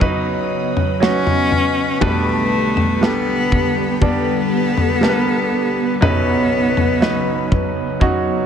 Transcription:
0.00 1.97 B1 medium
0.00 1.97 F#2 medium
0.00 1.97 C#3 medium
0.00 1.00 F#3 medium
0.00 1.97 F#3 medium
0.00 8.46 B3 medium
0.00 1.01 C#4 medium
0.00 0.52 D#4 loud
0.00 1.01 D#4 medium
0.00 0.02 B4 medium
0.00 3.98 B4 medium
0.00 0.97 B4 medium
0.00 1.98 D#5 medium
0.00 kick medium
0.00 floor tom medium
0.77 floor tom medium
1.00 1.96 F#3 medium
1.00 1.96 C#4 medium
1.00 1.99 C#4 loud
1.00 1.96 D#4 medium
1.00 1.97 F#4 medium
1.00 snare loud
1.27 floor tom medium
1.52 floor tom medium
2.01 5.97 B1 medium
2.01 5.98 B2 medium
2.01 5.97 D3 medium
2.01 2.96 G3 medium
2.01 5.97 G3 medium
2.01 3.05 A3 loud
2.01 2.96 B3 medium
2.01 2.97 D4 medium
2.01 5.97 G4 medium
2.01 2.97 B4 medium
2.01 kick loud
2.01 floor tom loud
2.77 floor tom medium
3.01 3.96 G3 medium
3.01 3.97 B3 medium
3.01 4.03 B3 loud
3.01 3.97 D4 medium
3.01 3.97 A4 medium
3.01 snare medium
3.52 kick medium
3.52 floor tom medium
4.01 4.96 G3 medium
4.01 4.97 B3 medium
4.01 5.98 B3 loud
4.01 4.97 D4 medium
4.01 6.00 A4 medium
4.01 4.97 D5 medium
4.01 kick medium
4.01 floor tom medium
4.77 floor tom medium
5.01 5.96 G3 medium
5.01 5.97 B3 medium
5.01 5.97 D4 medium
5.01 5.08 A#4 medium
5.01 snare loud
5.09 6.00 B4 medium
6.01 8.46 B1 medium
6.01 8.46 F#2 medium
6.01 8.46 C#3 medium
6.01 6.96 F#3 medium
6.01 8.46 F#3 medium
6.01 7.98 B3 loud
6.01 6.97 C#4 medium
6.01 6.97 D#4 medium
6.01 8.46 D#4 medium
6.01 8.00 B4 medium
6.01 6.97 B4 loud
6.01 floor tom medium
6.77 floor tom medium
7.01 7.96 F#3 medium
7.01 7.96 C#4 medium
7.01 7.97 D#4 medium
7.01 7.97 B4 medium
7.01 snare medium
7.52 kick medium
7.52 floor tom medium
8.00 8.46 F#3 medium
8.00 8.46 C#4 medium
8.00 8.46 D#4 medium
8.00 8.46 F#4 medium
8.00 8.46 C#5 medium
8.00 kick medium
8.00 floor tom medium

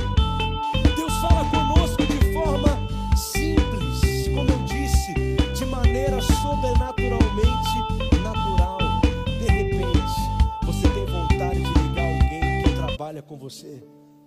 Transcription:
0.00 0.13 G1 loud
0.00 0.17 B4 medium
0.17 0.54 F1 medium
0.17 0.39 A4 medium
0.17 kick loud
0.17 open hi-hat medium
0.40 0.72 A4 loud
0.40 closed hi-hat medium
0.63 open hi-hat medium
0.74 0.93 F1 loud
0.74 0.85 C5 medium
0.85 1.08 B4 medium
0.85 kick loud
0.85 snare loud
0.85 closed hi-hat medium
1.08 1.27 F1 medium
1.08 1.51 A4 medium
1.08 open hi-hat medium
1.30 1.49 F1 loud
1.30 kick loud
1.30 snare medium
1.42 snare medium
1.53 1.72 F1 loud
1.53 1.76 A4 medium
1.53 snare medium
1.76 1.95 F1 loud
1.76 1.98 B4 medium
1.76 kick loud
1.76 snare medium
1.99 2.18 F1 medium
1.99 2.21 C5 medium
1.99 snare loud
2.09 snare medium
2.21 2.40 G1 medium
2.21 2.53 G4 medium
2.21 kick loud
2.21 closed hi-hat medium
2.45 2.63 G1 loud
2.45 open hi-hat medium
2.55 2.67 B4 medium
2.66 2.85 G1 loud
2.66 3.31 A4 medium
2.66 kick loud
2.66 snare loud
2.66 closed hi-hat medium
2.89 3.17 G1 medium
2.89 open hi-hat medium
3.12 kick loud
3.12 closed hi-hat medium
3.35 3.54 G1 loud
3.35 3.58 G4 medium
3.35 open hi-hat medium
3.57 3.76 G1 medium
3.57 3.80 B4 medium
3.57 kick loud
3.57 snare loud
3.57 closed hi-hat medium
3.80 3.99 B1 medium
3.80 4.03 A4 medium
3.80 open hi-hat medium
4.03 4.22 C2 loud
4.03 4.35 G4 medium
4.03 kick loud
4.03 closed hi-hat medium
4.26 4.45 C2 medium
4.26 open hi-hat medium
4.37 4.48 B4 medium
4.48 4.67 C2 loud
4.48 4.71 A4 medium
4.48 kick loud
4.48 snare loud
4.48 closed hi-hat medium
4.71 4.99 C2 medium
4.71 5.14 G4 medium
4.71 open hi-hat medium
4.93 kick medium
4.93 closed hi-hat medium
5.16 5.35 C2 loud
5.16 5.39 G4 medium
5.16 open hi-hat medium
5.38 5.58 C2 medium
5.38 5.61 B4 medium
5.38 kick loud
5.38 snare loud
5.38 closed hi-hat medium
5.62 5.84 F1 medium
5.62 5.85 C5 medium
5.62 open hi-hat medium
5.84 6.03 G1 loud
5.84 6.17 G4 medium
5.84 kick loud
5.84 closed hi-hat medium
6.07 6.26 G1 medium
6.07 open hi-hat medium
6.19 6.30 B4 medium
6.29 6.49 G1 medium
6.29 6.95 A4 medium
6.29 kick loud
6.29 snare medium
6.29 closed hi-hat medium
6.51 6.80 G1 medium
6.51 open hi-hat medium
6.75 kick loud
6.75 closed hi-hat medium
6.98 7.17 G1 loud
6.98 7.21 G4 medium
6.98 open hi-hat medium
7.20 7.40 G1 medium
7.20 7.43 B4 medium
7.20 kick loud
7.20 snare loud
7.20 closed hi-hat medium
7.43 7.81 F1 medium
7.43 7.64 A4 medium
7.43 kick loud
7.43 open hi-hat medium
7.66 7.98 A4 medium
7.66 closed hi-hat medium
7.89 8.08 F1 medium
7.89 open hi-hat medium
8.00 8.12 C5 medium
8.12 8.31 F1 loud
8.12 8.34 B4 medium
8.12 kick loud
8.12 snare loud
8.12 closed hi-hat medium
8.34 8.63 F1 medium
8.34 8.77 A4 medium
8.34 open hi-hat medium
8.58 kick loud
8.58 closed hi-hat medium
8.80 8.99 F1 loud
8.80 9.03 A4 medium
8.80 open hi-hat medium
9.03 9.22 F1 medium
9.03 9.26 B4 medium
9.03 kick medium
9.03 snare loud
9.03 closed hi-hat medium
9.26 9.45 F1 medium
9.26 9.49 C5 medium
9.26 open hi-hat medium
9.49 9.67 G1 loud
9.49 9.81 G4 loud
9.49 kick loud
9.49 closed hi-hat medium
9.71 9.90 G1 medium
9.71 open hi-hat medium
9.83 9.94 B4 medium
9.94 10.13 G1 loud
9.94 10.64 A4 medium
9.94 kick loud
9.94 snare medium
9.94 closed hi-hat medium
10.17 10.45 G1 medium
10.17 open hi-hat medium
10.39 kick loud
10.39 closed hi-hat medium
10.62 10.80 G1 loud
10.62 10.85 G4 medium
10.62 open hi-hat medium
10.85 11.03 G1 medium
10.85 11.07 B4 medium
10.85 kick loud
10.85 snare loud
10.85 closed hi-hat medium
11.07 11.26 B1 medium
11.07 11.30 A4 medium
11.07 open hi-hat medium
11.30 11.49 C2 loud
11.30 11.62 G4 medium
11.30 kick loud
11.30 closed hi-hat medium
11.52 11.71 C2 loud
11.52 open hi-hat medium
11.65 11.75 B4 medium
11.75 11.94 C2 loud
11.75 11.98 A4 medium
11.75 kick loud
11.75 snare loud
11.75 closed hi-hat medium
11.97 12.25 C2 medium
11.97 12.40 G4 medium
11.97 open hi-hat medium
12.20 kick loud
12.20 closed hi-hat medium
12.42 12.61 C2 loud
12.42 12.65 G4 medium
12.42 open hi-hat medium
12.64 12.84 C2 loud
12.64 12.88 B4 medium
12.64 kick loud
12.64 snare loud
12.64 closed hi-hat medium
12.88 12.97 F1 medium
12.88 12.97 C5 medium
12.88 open hi-hat medium

